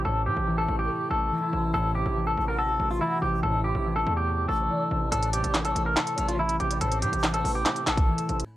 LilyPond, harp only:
\new Staff \with { instrumentName = "Harp" } { \clef bass \time 4/4 \key a \minor \tempo 4 = 142 <a, c a>8 c8 e8 a4 a8 e8 c8 | a,8 c8 e8 a4 a8 e8 c8 | a,8 c8 e8 a4 a8 e8 c8 | a,8 c8 e8 a4 a8 e8 c8 |
a,8 c8 e8 a4 a8 e8 c8 | }